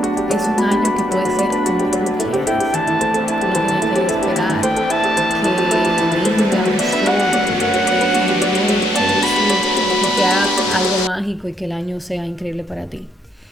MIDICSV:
0, 0, Header, 1, 7, 480
1, 0, Start_track
1, 0, Key_signature, 1, "major"
1, 0, Tempo, 540541
1, 35, Time_signature, 4, 2, 24, 8
1, 9831, End_track
2, 0, Start_track
2, 0, Title_t, "Violin"
2, 0, Program_c, 0, 40
2, 285, Note_on_c, 0, 81, 92
2, 516, Note_on_c, 0, 83, 103
2, 530, Note_off_c, 0, 81, 0
2, 984, Note_off_c, 0, 83, 0
2, 989, Note_on_c, 0, 83, 92
2, 1917, Note_off_c, 0, 83, 0
2, 2188, Note_on_c, 0, 79, 93
2, 2436, Note_on_c, 0, 81, 102
2, 2449, Note_off_c, 0, 79, 0
2, 2915, Note_off_c, 0, 81, 0
2, 2920, Note_on_c, 0, 81, 94
2, 3842, Note_off_c, 0, 81, 0
2, 4112, Note_on_c, 0, 79, 90
2, 4355, Note_on_c, 0, 81, 108
2, 4369, Note_off_c, 0, 79, 0
2, 4823, Note_off_c, 0, 81, 0
2, 4828, Note_on_c, 0, 81, 90
2, 5756, Note_off_c, 0, 81, 0
2, 6033, Note_on_c, 0, 76, 92
2, 6276, Note_on_c, 0, 78, 110
2, 6289, Note_off_c, 0, 76, 0
2, 6755, Note_off_c, 0, 78, 0
2, 6759, Note_on_c, 0, 78, 97
2, 7681, Note_off_c, 0, 78, 0
2, 7954, Note_on_c, 0, 81, 99
2, 8197, Note_on_c, 0, 83, 113
2, 8210, Note_off_c, 0, 81, 0
2, 8670, Note_off_c, 0, 83, 0
2, 8675, Note_on_c, 0, 83, 94
2, 9599, Note_off_c, 0, 83, 0
2, 9831, End_track
3, 0, Start_track
3, 0, Title_t, "Synth arpeggio sound"
3, 0, Program_c, 1, 84
3, 272, Note_on_c, 1, 74, 67
3, 351, Note_off_c, 1, 74, 0
3, 511, Note_on_c, 1, 66, 80
3, 591, Note_off_c, 1, 66, 0
3, 630, Note_on_c, 1, 67, 95
3, 747, Note_off_c, 1, 67, 0
3, 749, Note_on_c, 1, 71, 72
3, 799, Note_off_c, 1, 71, 0
3, 1107, Note_on_c, 1, 66, 69
3, 1225, Note_off_c, 1, 66, 0
3, 1229, Note_on_c, 1, 74, 71
3, 1309, Note_off_c, 1, 74, 0
3, 1351, Note_on_c, 1, 71, 72
3, 1431, Note_off_c, 1, 71, 0
3, 1710, Note_on_c, 1, 74, 67
3, 1790, Note_off_c, 1, 74, 0
3, 1951, Note_on_c, 1, 64, 72
3, 2030, Note_off_c, 1, 64, 0
3, 2069, Note_on_c, 1, 67, 100
3, 2186, Note_off_c, 1, 67, 0
3, 2191, Note_on_c, 1, 69, 73
3, 2240, Note_off_c, 1, 69, 0
3, 2551, Note_on_c, 1, 64, 70
3, 2667, Note_off_c, 1, 64, 0
3, 2671, Note_on_c, 1, 72, 74
3, 2750, Note_off_c, 1, 72, 0
3, 2788, Note_on_c, 1, 69, 74
3, 2869, Note_off_c, 1, 69, 0
3, 3150, Note_on_c, 1, 72, 68
3, 3230, Note_off_c, 1, 72, 0
3, 3392, Note_on_c, 1, 64, 77
3, 3471, Note_off_c, 1, 64, 0
3, 3514, Note_on_c, 1, 67, 108
3, 3629, Note_off_c, 1, 67, 0
3, 3633, Note_on_c, 1, 69, 70
3, 3680, Note_off_c, 1, 69, 0
3, 3991, Note_on_c, 1, 64, 72
3, 4107, Note_off_c, 1, 64, 0
3, 4113, Note_on_c, 1, 72, 73
3, 4192, Note_off_c, 1, 72, 0
3, 4235, Note_on_c, 1, 69, 69
3, 4313, Note_off_c, 1, 69, 0
3, 4592, Note_on_c, 1, 72, 75
3, 4671, Note_off_c, 1, 72, 0
3, 4832, Note_on_c, 1, 64, 85
3, 4911, Note_off_c, 1, 64, 0
3, 4953, Note_on_c, 1, 67, 92
3, 5068, Note_off_c, 1, 67, 0
3, 5072, Note_on_c, 1, 69, 76
3, 5120, Note_off_c, 1, 69, 0
3, 5433, Note_on_c, 1, 64, 75
3, 5548, Note_off_c, 1, 64, 0
3, 5555, Note_on_c, 1, 72, 71
3, 5632, Note_off_c, 1, 72, 0
3, 5671, Note_on_c, 1, 69, 74
3, 5751, Note_off_c, 1, 69, 0
3, 5912, Note_on_c, 1, 66, 67
3, 6027, Note_off_c, 1, 66, 0
3, 6034, Note_on_c, 1, 74, 68
3, 6112, Note_off_c, 1, 74, 0
3, 6152, Note_on_c, 1, 71, 64
3, 6231, Note_off_c, 1, 71, 0
3, 6512, Note_on_c, 1, 74, 70
3, 6591, Note_off_c, 1, 74, 0
3, 6873, Note_on_c, 1, 66, 71
3, 6988, Note_off_c, 1, 66, 0
3, 6992, Note_on_c, 1, 74, 65
3, 7071, Note_off_c, 1, 74, 0
3, 7113, Note_on_c, 1, 71, 68
3, 7192, Note_off_c, 1, 71, 0
3, 7475, Note_on_c, 1, 74, 68
3, 7552, Note_off_c, 1, 74, 0
3, 7833, Note_on_c, 1, 66, 74
3, 7948, Note_off_c, 1, 66, 0
3, 7951, Note_on_c, 1, 74, 75
3, 8031, Note_off_c, 1, 74, 0
3, 8070, Note_on_c, 1, 71, 65
3, 8150, Note_off_c, 1, 71, 0
3, 8434, Note_on_c, 1, 74, 78
3, 8512, Note_off_c, 1, 74, 0
3, 8793, Note_on_c, 1, 66, 68
3, 8908, Note_off_c, 1, 66, 0
3, 8912, Note_on_c, 1, 74, 68
3, 8991, Note_off_c, 1, 74, 0
3, 9033, Note_on_c, 1, 71, 69
3, 9111, Note_off_c, 1, 71, 0
3, 9389, Note_on_c, 1, 74, 72
3, 9470, Note_off_c, 1, 74, 0
3, 9753, Note_on_c, 1, 66, 80
3, 9831, Note_off_c, 1, 66, 0
3, 9831, End_track
4, 0, Start_track
4, 0, Title_t, "String section"
4, 0, Program_c, 2, 48
4, 0, Note_on_c, 2, 57, 64
4, 0, Note_on_c, 2, 62, 71
4, 0, Note_on_c, 2, 71, 67
4, 5782, Note_off_c, 2, 57, 0
4, 5793, Note_on_c, 2, 57, 89
4, 9831, Note_off_c, 2, 57, 0
4, 9831, Note_off_c, 2, 62, 0
4, 9831, Note_off_c, 2, 71, 0
4, 9831, End_track
5, 0, Start_track
5, 0, Title_t, "Felt piano"
5, 0, Program_c, 3, 0
5, 0, Control_c, 3, 64, 127
5, 0, Note_on_c, 3, 54, 68
5, 0, Note_on_c, 3, 59, 63
5, 0, Note_on_c, 3, 62, 67
5, 0, Note_on_c, 3, 66, 86
5, 0, Note_on_c, 3, 67, 69
5, 26, Note_off_c, 3, 66, 0
5, 26, Note_on_c, 3, 66, 92
5, 144, Note_off_c, 3, 66, 0
5, 148, Note_off_c, 3, 67, 0
5, 148, Note_on_c, 3, 67, 71
5, 265, Note_off_c, 3, 67, 0
5, 266, Note_off_c, 3, 54, 0
5, 266, Note_on_c, 3, 54, 90
5, 374, Note_off_c, 3, 54, 0
5, 388, Note_on_c, 3, 54, 68
5, 460, Note_off_c, 3, 54, 0
5, 507, Note_off_c, 3, 59, 0
5, 507, Note_on_c, 3, 59, 77
5, 625, Note_off_c, 3, 59, 0
5, 629, Note_off_c, 3, 62, 0
5, 629, Note_on_c, 3, 62, 67
5, 746, Note_off_c, 3, 62, 0
5, 750, Note_on_c, 3, 66, 87
5, 866, Note_off_c, 3, 66, 0
5, 870, Note_on_c, 3, 67, 64
5, 986, Note_off_c, 3, 67, 0
5, 987, Note_on_c, 3, 54, 94
5, 1097, Note_off_c, 3, 54, 0
5, 1110, Note_on_c, 3, 54, 66
5, 1181, Note_off_c, 3, 54, 0
5, 1232, Note_on_c, 3, 59, 70
5, 1347, Note_off_c, 3, 59, 0
5, 1350, Note_on_c, 3, 62, 75
5, 1467, Note_off_c, 3, 62, 0
5, 1473, Note_on_c, 3, 66, 84
5, 1588, Note_off_c, 3, 66, 0
5, 1593, Note_on_c, 3, 67, 72
5, 1708, Note_off_c, 3, 67, 0
5, 1712, Note_on_c, 3, 54, 95
5, 1816, Note_off_c, 3, 54, 0
5, 1829, Note_on_c, 3, 54, 74
5, 1900, Note_off_c, 3, 54, 0
5, 1947, Note_on_c, 3, 57, 78
5, 1964, Control_c, 3, 64, 0
5, 2065, Note_off_c, 3, 57, 0
5, 2070, Note_on_c, 3, 60, 74
5, 2134, Control_c, 3, 64, 127
5, 2187, Note_off_c, 3, 60, 0
5, 2190, Note_on_c, 3, 64, 96
5, 2307, Note_off_c, 3, 64, 0
5, 2312, Note_on_c, 3, 67, 68
5, 2427, Note_off_c, 3, 67, 0
5, 2429, Note_on_c, 3, 52, 96
5, 2538, Note_off_c, 3, 52, 0
5, 2551, Note_on_c, 3, 52, 74
5, 2622, Note_off_c, 3, 52, 0
5, 2672, Note_on_c, 3, 57, 72
5, 2787, Note_off_c, 3, 57, 0
5, 2794, Note_on_c, 3, 60, 62
5, 2908, Note_off_c, 3, 60, 0
5, 2913, Note_on_c, 3, 64, 88
5, 3028, Note_off_c, 3, 64, 0
5, 3034, Note_on_c, 3, 67, 71
5, 3149, Note_off_c, 3, 67, 0
5, 3153, Note_on_c, 3, 52, 93
5, 3262, Note_off_c, 3, 52, 0
5, 3276, Note_on_c, 3, 52, 70
5, 3344, Note_off_c, 3, 52, 0
5, 3395, Note_on_c, 3, 57, 73
5, 3509, Note_off_c, 3, 57, 0
5, 3514, Note_on_c, 3, 60, 68
5, 3629, Note_off_c, 3, 60, 0
5, 3633, Note_on_c, 3, 64, 94
5, 3748, Note_off_c, 3, 64, 0
5, 3750, Note_on_c, 3, 67, 75
5, 3866, Note_off_c, 3, 67, 0
5, 3872, Note_on_c, 3, 52, 89
5, 3979, Note_off_c, 3, 52, 0
5, 3993, Note_on_c, 3, 52, 71
5, 4062, Note_off_c, 3, 52, 0
5, 4114, Note_on_c, 3, 57, 70
5, 4229, Note_off_c, 3, 57, 0
5, 4231, Note_on_c, 3, 60, 67
5, 4347, Note_off_c, 3, 60, 0
5, 4352, Note_on_c, 3, 64, 101
5, 4467, Note_off_c, 3, 64, 0
5, 4473, Note_on_c, 3, 67, 74
5, 4588, Note_off_c, 3, 67, 0
5, 4592, Note_on_c, 3, 52, 94
5, 4698, Note_off_c, 3, 52, 0
5, 4711, Note_on_c, 3, 52, 69
5, 4781, Note_off_c, 3, 52, 0
5, 4832, Note_on_c, 3, 57, 71
5, 4947, Note_off_c, 3, 57, 0
5, 4952, Note_on_c, 3, 60, 68
5, 5067, Note_off_c, 3, 60, 0
5, 5074, Note_on_c, 3, 64, 96
5, 5188, Note_off_c, 3, 64, 0
5, 5193, Note_on_c, 3, 67, 68
5, 5308, Note_off_c, 3, 67, 0
5, 5311, Note_on_c, 3, 52, 85
5, 5418, Note_off_c, 3, 52, 0
5, 5432, Note_on_c, 3, 52, 74
5, 5502, Note_off_c, 3, 52, 0
5, 5549, Note_on_c, 3, 57, 68
5, 5666, Note_off_c, 3, 57, 0
5, 5671, Note_on_c, 3, 60, 72
5, 5787, Note_off_c, 3, 60, 0
5, 5788, Note_on_c, 3, 54, 84
5, 5808, Control_c, 3, 64, 0
5, 5898, Note_off_c, 3, 54, 0
5, 5911, Note_on_c, 3, 54, 67
5, 5981, Note_off_c, 3, 54, 0
5, 5986, Control_c, 3, 64, 127
5, 6031, Note_on_c, 3, 59, 65
5, 6147, Note_off_c, 3, 59, 0
5, 6150, Note_on_c, 3, 62, 62
5, 6267, Note_off_c, 3, 62, 0
5, 6272, Note_on_c, 3, 66, 91
5, 6388, Note_off_c, 3, 66, 0
5, 6394, Note_on_c, 3, 67, 69
5, 6508, Note_off_c, 3, 67, 0
5, 6513, Note_on_c, 3, 54, 91
5, 6621, Note_off_c, 3, 54, 0
5, 6635, Note_on_c, 3, 54, 68
5, 6703, Note_off_c, 3, 54, 0
5, 6755, Note_on_c, 3, 54, 87
5, 6862, Note_off_c, 3, 54, 0
5, 6875, Note_on_c, 3, 54, 65
5, 6943, Note_off_c, 3, 54, 0
5, 6992, Note_on_c, 3, 59, 63
5, 7107, Note_off_c, 3, 59, 0
5, 7114, Note_on_c, 3, 62, 67
5, 7228, Note_off_c, 3, 62, 0
5, 7231, Note_on_c, 3, 66, 84
5, 7347, Note_off_c, 3, 66, 0
5, 7353, Note_on_c, 3, 67, 68
5, 7468, Note_off_c, 3, 67, 0
5, 7474, Note_on_c, 3, 54, 86
5, 7578, Note_off_c, 3, 54, 0
5, 7591, Note_on_c, 3, 54, 73
5, 7661, Note_off_c, 3, 54, 0
5, 7714, Note_on_c, 3, 54, 87
5, 7820, Note_off_c, 3, 54, 0
5, 7833, Note_on_c, 3, 54, 73
5, 7902, Note_off_c, 3, 54, 0
5, 7949, Note_on_c, 3, 59, 72
5, 8066, Note_off_c, 3, 59, 0
5, 8072, Note_on_c, 3, 62, 71
5, 8187, Note_off_c, 3, 62, 0
5, 8192, Note_on_c, 3, 66, 91
5, 8307, Note_off_c, 3, 66, 0
5, 8312, Note_on_c, 3, 67, 68
5, 8427, Note_off_c, 3, 67, 0
5, 8432, Note_on_c, 3, 54, 97
5, 8541, Note_off_c, 3, 54, 0
5, 8555, Note_on_c, 3, 54, 72
5, 8623, Note_off_c, 3, 54, 0
5, 8674, Note_on_c, 3, 54, 94
5, 8783, Note_off_c, 3, 54, 0
5, 8797, Note_on_c, 3, 54, 76
5, 8864, Note_off_c, 3, 54, 0
5, 8914, Note_on_c, 3, 59, 73
5, 9029, Note_off_c, 3, 59, 0
5, 9036, Note_on_c, 3, 62, 74
5, 9149, Note_off_c, 3, 62, 0
5, 9153, Note_on_c, 3, 66, 89
5, 9268, Note_off_c, 3, 66, 0
5, 9272, Note_on_c, 3, 67, 76
5, 9388, Note_off_c, 3, 67, 0
5, 9393, Note_on_c, 3, 54, 97
5, 9497, Note_off_c, 3, 54, 0
5, 9510, Note_on_c, 3, 54, 80
5, 9581, Note_off_c, 3, 54, 0
5, 9629, Note_on_c, 3, 54, 96
5, 9646, Control_c, 3, 64, 0
5, 9737, Note_off_c, 3, 54, 0
5, 9750, Note_on_c, 3, 54, 77
5, 9805, Control_c, 3, 64, 127
5, 9821, Note_off_c, 3, 54, 0
5, 9831, End_track
6, 0, Start_track
6, 0, Title_t, "Riser"
6, 0, Program_c, 4, 103
6, 0, Note_on_c, 4, 60, 69
6, 9831, Note_off_c, 4, 60, 0
6, 9831, End_track
7, 0, Start_track
7, 0, Title_t, "Drums"
7, 34, Note_on_c, 9, 42, 36
7, 123, Note_off_c, 9, 42, 0
7, 153, Note_on_c, 9, 42, 19
7, 242, Note_off_c, 9, 42, 0
7, 275, Note_on_c, 9, 42, 69
7, 364, Note_off_c, 9, 42, 0
7, 394, Note_on_c, 9, 42, 29
7, 482, Note_off_c, 9, 42, 0
7, 515, Note_on_c, 9, 42, 37
7, 604, Note_off_c, 9, 42, 0
7, 635, Note_on_c, 9, 42, 18
7, 724, Note_off_c, 9, 42, 0
7, 755, Note_on_c, 9, 42, 63
7, 844, Note_off_c, 9, 42, 0
7, 874, Note_on_c, 9, 42, 29
7, 963, Note_off_c, 9, 42, 0
7, 993, Note_on_c, 9, 42, 39
7, 1081, Note_off_c, 9, 42, 0
7, 1113, Note_on_c, 9, 42, 20
7, 1201, Note_off_c, 9, 42, 0
7, 1232, Note_on_c, 9, 42, 62
7, 1321, Note_off_c, 9, 42, 0
7, 1353, Note_on_c, 9, 42, 27
7, 1442, Note_off_c, 9, 42, 0
7, 1474, Note_on_c, 9, 42, 39
7, 1563, Note_off_c, 9, 42, 0
7, 1593, Note_on_c, 9, 42, 19
7, 1682, Note_off_c, 9, 42, 0
7, 1712, Note_on_c, 9, 42, 73
7, 1800, Note_off_c, 9, 42, 0
7, 1833, Note_on_c, 9, 42, 31
7, 1922, Note_off_c, 9, 42, 0
7, 1952, Note_on_c, 9, 42, 37
7, 2041, Note_off_c, 9, 42, 0
7, 2075, Note_on_c, 9, 42, 18
7, 2164, Note_off_c, 9, 42, 0
7, 2193, Note_on_c, 9, 42, 69
7, 2282, Note_off_c, 9, 42, 0
7, 2313, Note_on_c, 9, 42, 32
7, 2402, Note_off_c, 9, 42, 0
7, 2432, Note_on_c, 9, 42, 41
7, 2521, Note_off_c, 9, 42, 0
7, 2553, Note_on_c, 9, 42, 20
7, 2641, Note_off_c, 9, 42, 0
7, 2673, Note_on_c, 9, 42, 68
7, 2762, Note_off_c, 9, 42, 0
7, 2791, Note_on_c, 9, 42, 30
7, 2880, Note_off_c, 9, 42, 0
7, 2913, Note_on_c, 9, 42, 39
7, 3002, Note_off_c, 9, 42, 0
7, 3032, Note_on_c, 9, 42, 20
7, 3121, Note_off_c, 9, 42, 0
7, 3150, Note_on_c, 9, 42, 69
7, 3239, Note_off_c, 9, 42, 0
7, 3271, Note_on_c, 9, 42, 29
7, 3360, Note_off_c, 9, 42, 0
7, 3392, Note_on_c, 9, 42, 44
7, 3481, Note_off_c, 9, 42, 0
7, 3512, Note_on_c, 9, 42, 20
7, 3601, Note_off_c, 9, 42, 0
7, 3630, Note_on_c, 9, 42, 73
7, 3719, Note_off_c, 9, 42, 0
7, 3753, Note_on_c, 9, 42, 31
7, 3842, Note_off_c, 9, 42, 0
7, 3872, Note_on_c, 9, 42, 41
7, 3961, Note_off_c, 9, 42, 0
7, 3994, Note_on_c, 9, 42, 21
7, 4083, Note_off_c, 9, 42, 0
7, 4113, Note_on_c, 9, 42, 73
7, 4202, Note_off_c, 9, 42, 0
7, 4231, Note_on_c, 9, 42, 32
7, 4320, Note_off_c, 9, 42, 0
7, 4353, Note_on_c, 9, 42, 42
7, 4442, Note_off_c, 9, 42, 0
7, 4472, Note_on_c, 9, 42, 19
7, 4561, Note_off_c, 9, 42, 0
7, 4592, Note_on_c, 9, 42, 67
7, 4681, Note_off_c, 9, 42, 0
7, 4713, Note_on_c, 9, 42, 32
7, 4801, Note_off_c, 9, 42, 0
7, 4833, Note_on_c, 9, 42, 39
7, 4922, Note_off_c, 9, 42, 0
7, 4953, Note_on_c, 9, 42, 20
7, 5041, Note_off_c, 9, 42, 0
7, 5071, Note_on_c, 9, 42, 73
7, 5160, Note_off_c, 9, 42, 0
7, 5192, Note_on_c, 9, 42, 28
7, 5281, Note_off_c, 9, 42, 0
7, 5309, Note_on_c, 9, 42, 43
7, 5398, Note_off_c, 9, 42, 0
7, 5432, Note_on_c, 9, 42, 20
7, 5521, Note_off_c, 9, 42, 0
7, 5551, Note_on_c, 9, 42, 75
7, 5640, Note_off_c, 9, 42, 0
7, 5669, Note_on_c, 9, 42, 30
7, 5758, Note_off_c, 9, 42, 0
7, 5788, Note_on_c, 9, 42, 35
7, 5788, Note_on_c, 9, 45, 56
7, 5877, Note_off_c, 9, 42, 0
7, 5877, Note_off_c, 9, 45, 0
7, 5909, Note_on_c, 9, 42, 20
7, 5998, Note_off_c, 9, 42, 0
7, 6029, Note_on_c, 9, 42, 70
7, 6118, Note_off_c, 9, 42, 0
7, 6148, Note_on_c, 9, 42, 31
7, 6237, Note_off_c, 9, 42, 0
7, 6270, Note_on_c, 9, 42, 39
7, 6359, Note_off_c, 9, 42, 0
7, 6389, Note_on_c, 9, 42, 19
7, 6478, Note_off_c, 9, 42, 0
7, 6509, Note_on_c, 9, 42, 72
7, 6509, Note_on_c, 9, 45, 56
7, 6598, Note_off_c, 9, 42, 0
7, 6598, Note_off_c, 9, 45, 0
7, 6631, Note_on_c, 9, 42, 29
7, 6720, Note_off_c, 9, 42, 0
7, 6750, Note_on_c, 9, 42, 37
7, 6839, Note_off_c, 9, 42, 0
7, 6870, Note_on_c, 9, 42, 21
7, 6959, Note_off_c, 9, 42, 0
7, 6990, Note_on_c, 9, 42, 69
7, 7079, Note_off_c, 9, 42, 0
7, 7112, Note_on_c, 9, 42, 28
7, 7201, Note_off_c, 9, 42, 0
7, 7233, Note_on_c, 9, 42, 42
7, 7233, Note_on_c, 9, 45, 63
7, 7321, Note_off_c, 9, 42, 0
7, 7321, Note_off_c, 9, 45, 0
7, 7353, Note_on_c, 9, 42, 20
7, 7441, Note_off_c, 9, 42, 0
7, 7474, Note_on_c, 9, 42, 69
7, 7563, Note_off_c, 9, 42, 0
7, 7593, Note_on_c, 9, 42, 32
7, 7682, Note_off_c, 9, 42, 0
7, 7712, Note_on_c, 9, 42, 36
7, 7800, Note_off_c, 9, 42, 0
7, 7834, Note_on_c, 9, 42, 20
7, 7922, Note_off_c, 9, 42, 0
7, 7952, Note_on_c, 9, 42, 69
7, 7952, Note_on_c, 9, 45, 56
7, 8041, Note_off_c, 9, 42, 0
7, 8041, Note_off_c, 9, 45, 0
7, 8072, Note_on_c, 9, 42, 29
7, 8161, Note_off_c, 9, 42, 0
7, 8193, Note_on_c, 9, 42, 37
7, 8281, Note_off_c, 9, 42, 0
7, 8313, Note_on_c, 9, 42, 19
7, 8402, Note_off_c, 9, 42, 0
7, 8432, Note_on_c, 9, 42, 67
7, 8521, Note_off_c, 9, 42, 0
7, 8551, Note_on_c, 9, 42, 28
7, 8640, Note_off_c, 9, 42, 0
7, 8672, Note_on_c, 9, 42, 36
7, 8672, Note_on_c, 9, 45, 57
7, 8761, Note_off_c, 9, 42, 0
7, 8761, Note_off_c, 9, 45, 0
7, 8792, Note_on_c, 9, 42, 20
7, 8881, Note_off_c, 9, 42, 0
7, 8911, Note_on_c, 9, 42, 68
7, 9000, Note_off_c, 9, 42, 0
7, 9033, Note_on_c, 9, 42, 26
7, 9122, Note_off_c, 9, 42, 0
7, 9153, Note_on_c, 9, 42, 41
7, 9241, Note_off_c, 9, 42, 0
7, 9272, Note_on_c, 9, 42, 19
7, 9361, Note_off_c, 9, 42, 0
7, 9392, Note_on_c, 9, 42, 70
7, 9392, Note_on_c, 9, 45, 64
7, 9481, Note_off_c, 9, 42, 0
7, 9481, Note_off_c, 9, 45, 0
7, 9511, Note_on_c, 9, 42, 30
7, 9600, Note_off_c, 9, 42, 0
7, 9632, Note_on_c, 9, 42, 38
7, 9720, Note_off_c, 9, 42, 0
7, 9752, Note_on_c, 9, 42, 19
7, 9831, Note_off_c, 9, 42, 0
7, 9831, End_track
0, 0, End_of_file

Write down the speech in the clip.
es un año que puede ser como tú quieras. Tú no tienes que esperar que venga un soplo del norte, del sur y que haga algo mágico y que el año sea increíble para ti.